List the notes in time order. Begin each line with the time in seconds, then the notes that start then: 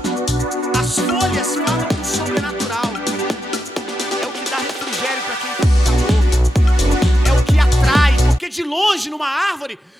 0.04 B3 D4 F#4, snare, shaker
0.17 shaker
0.27 B1, open hi-hat, shaker
0.39 B3 D4 F#4, shaker
0.51 shaker
0.62 B3 D4 F#4, shaker
0.74 B1, snare, open hi-hat, shaker
0.86 shaker
0.97 B3 D4 F#4, snare, shaker
1.09 high woodblock, shaker
1.21 F#1, open hi-hat, shaker
1.32 snare, shaker
1.44 shaker
1.55 B3 D4 E4, shaker
1.67 B1, snare, open hi-hat, high woodblock, shaker
1.79 shaker
1.90 B3 D4, kick, snare, shaker
2.03 shaker
2.14 G1, snare, open hi-hat, shaker
2.25 B3 D4 G4, shaker
2.37 kick, snare, shaker
2.49 B3 D4 G4, shaker
2.60 G1, snare, open hi-hat, shaker
2.72 shaker
2.83 B3 D4 G4, kick, snare, shaker
2.95 high woodblock, shaker
3.07 G2, snare, open hi-hat, shaker
3.18 B3 D4 G4, shaker
3.30 kick, snare, shaker
3.42 B3 D4 G4, shaker
3.53 G1, snare, open hi-hat, high woodblock, shaker
3.65 shaker
3.76 B3 D4 G4, kick, snare, shaker
3.88 snare, shaker
4.00 G1, snare, open hi-hat, shaker
4.11 B3 D4 G4, snare, open hi-hat, shaker
4.23 B3 D4 G4, kick, snare, shaker
4.35 snare, shaker
4.46 G1, snare, open hi-hat, shaker
4.58 B3 D4 G4, snare, shaker
4.69 B3 D4 G4, kick, snare, shaker
4.75 snare
4.81 snare, high woodblock, shaker
4.87 snare
4.93 G2 B3 D4 G4, snare, open hi-hat, shaker
4.98 snare
5.04 snare, shaker
5.10 snare
5.16 B3 D4 G4
5.39 B3 D4 G4
5.62 D4, kick, crash, shaker
5.75 shaker
5.86 B1, open hi-hat, shaker
5.97 B3 D4 F#4, shaker
6.09 kick, snare, shaker
6.21 B3 D4 F#4, shaker
6.32 B1, open hi-hat, shaker
6.45 shaker
6.56 B3 D4 F#4, kick, shaker
6.67 high woodblock, shaker
6.79 F#1, open hi-hat, shaker
6.91 shaker
7.02 kick, snare, shaker
7.15 shaker
7.25 B1 B3 D4 F#4, open hi-hat, high woodblock, shaker
7.38 shaker
7.49 B3 D4 F#4, kick, shaker
7.61 shaker
7.72 B1, open hi-hat, shaker
7.83 B3 D4 F#4, snare, shaker
7.95 kick, snare, shaker
8.07 B3 D4 F#4, shaker
8.18 B1, open hi-hat, shaker
8.31 shaker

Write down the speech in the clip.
As folhas falam do sobrenatural. É o que dá refrigério para quem está com calor. É o que atrai, porque de longe numa árvore